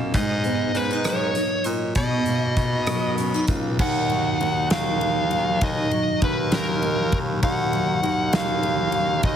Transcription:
Already playing: baritone saxophone F#2, steel-string acoustic guitar B2 F#3 A#3 D#4
0.14 baritone saxophone G#2, steel-string acoustic guitar G#2, lead electric guitar D#5, kick, closed hi-hat
0.44 steel-string acoustic guitar B3, closed hi-hat
0.74 baritone saxophone G#2, steel-string acoustic guitar C#4, lead electric guitar B4, closed hi-hat
0.91 steel-string acoustic guitar D#4
1.04 steel-string acoustic guitar F#3, lead electric guitar C#5, cross-stick, closed hi-hat
1.35 steel-string acoustic guitar D#4, closed hi-hat
1.64 baritone saxophone A#2, closed hi-hat
1.95 baritone saxophone B2, steel-string acoustic guitar B2, lead electric guitar D#5, kick, closed hi-hat
2.26 steel-string acoustic guitar A#3, closed hi-hat
2.57 baritone saxophone B2, steel-string acoustic guitar D#4, kick, closed hi-hat
2.87 steel-string acoustic guitar F#3, cross-stick, closed hi-hat
3.18 steel-string acoustic guitar C#4, closed hi-hat
3.34 steel-string acoustic guitar D#4
3.48 baritone saxophone C#2, steel-string acoustic guitar A#3, kick, closed hi-hat
3.79 baritone saxophone D#2, steel-string acoustic guitar D#3, lead electric guitar F#5, kick, crash
4.10 steel-string acoustic guitar F#3, ride
4.40 baritone saxophone D#2, steel-string acoustic guitar D#4, ride
4.70 steel-string acoustic guitar F#3, lead electric guitar F5, snare, ride
5.01 ride
5.31 steel-string acoustic guitar F#3, ride
5.61 baritone saxophone D#2, steel-string acoustic guitar D#3, lead electric guitar D#5, kick, ride
5.91 steel-string acoustic guitar F#3, ride
6.22 baritone saxophone D#2, steel-string acoustic guitar D#4, lead electric guitar B4, kick, ride
6.52 steel-string acoustic guitar F#3, lead electric guitar A#4, snare, ride
6.82 steel-string acoustic guitar A#3, ride
7.12 steel-string acoustic guitar F#3, kick, ride
7.43 baritone saxophone D#2, steel-string acoustic guitar D#3, lead electric guitar F#5, kick, ride
7.73 steel-string acoustic guitar F#3, ride
8.03 baritone saxophone D#2, steel-string acoustic guitar D#4, ride
8.33 steel-string acoustic guitar F#3, lead electric guitar F5, snare, ride
8.63 ride
8.92 steel-string acoustic guitar F#3, ride
9.23 baritone saxophone D#2, steel-string acoustic guitar D#3, lead electric guitar D#5, kick, ride

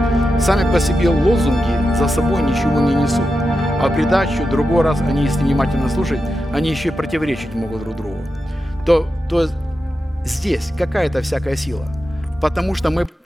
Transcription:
Already playing: synth drone G1 D2, ambient pad G3 A#3 D5 G5, duduk A#3, synth texture A4 A5
1.30 duduk A#3
6.46 synth drone G1 D2, duduk A#3
7.11 duduk C4
7.74 duduk D4
9.02 duduk C4
10.33 duduk A#3
11.59 duduk A3
12.21 duduk A#3
12.84 duduk C4

